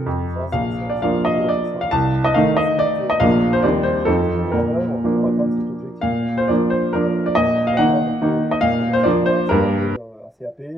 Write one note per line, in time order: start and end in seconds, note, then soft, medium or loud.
0.00 0.30 A4 soft
0.06 0.39 F2 soft
0.52 1.01 A#1 soft
0.52 0.89 F5 medium
0.89 1.02 D5 medium
1.02 1.87 F3 soft
1.02 1.88 A#3 soft
1.02 1.88 D4 soft
1.02 1.26 F5 medium
1.25 1.48 D#5 medium
1.49 1.81 D5 medium
1.81 1.91 F5 medium
1.91 2.34 C2 medium
1.91 2.23 A5 medium
2.25 2.35 D#5 medium
2.34 3.17 D#3 soft
2.34 3.17 A3 soft
2.34 3.17 D#4 soft
2.34 2.58 F5 medium
2.57 2.79 D#5 medium
2.79 3.10 D5 medium
3.10 3.20 D#5 medium
3.20 3.62 A#1 medium
3.20 3.59 F3 soft
3.20 3.60 A#3 soft
3.20 3.60 D4 soft
3.20 3.52 F5 medium
3.53 3.64 C5 medium
3.62 4.06 D#2 medium
3.62 4.04 G3 soft
3.62 4.04 C4 soft
3.62 4.04 D#4 soft
3.62 3.85 D5 medium
3.83 4.06 C5 medium
4.05 4.52 F2 soft
4.05 4.50 F3 soft
4.05 4.50 C4 soft
4.05 4.50 D#4 soft
4.05 4.53 A4 medium
4.52 5.03 A#2 soft
4.52 5.54 A#4 soft
5.04 5.99 F3 soft
5.04 5.99 A#3 soft
5.04 6.00 D4 soft
6.01 6.48 A#2 soft
6.01 6.37 F5 medium
6.38 6.49 C5 medium
6.48 6.91 F3 soft
6.48 6.91 A#3 soft
6.48 6.91 D4 soft
6.48 6.72 D5 medium
6.70 6.93 C5 medium
6.93 7.32 F3 soft
6.93 7.32 A#3 soft
6.93 7.33 D4 soft
6.93 7.25 A#4 medium
7.26 7.36 D5 medium
7.35 7.77 A#2 medium
7.35 7.67 D#5 medium
7.67 7.78 F5 medium
7.77 8.17 D#3 soft
7.77 8.18 A#3 soft
7.77 8.18 D#4 soft
7.77 8.51 F#5 medium
8.22 8.58 D#3 soft
8.22 8.58 A#3 soft
8.22 8.59 D#4 medium
8.51 8.62 D#5 medium
8.61 9.05 A#2 medium
8.61 8.94 F5 medium
8.93 9.05 C5 medium
9.03 9.48 F3 medium
9.03 9.48 A#3 soft
9.03 9.48 D4 medium
9.03 9.28 D5 medium
9.26 9.51 C5 medium
9.49 9.96 G2 medium
9.49 9.94 G3 soft
9.49 9.95 A#3 soft
9.49 9.95 D4 soft
9.49 9.95 A#4 medium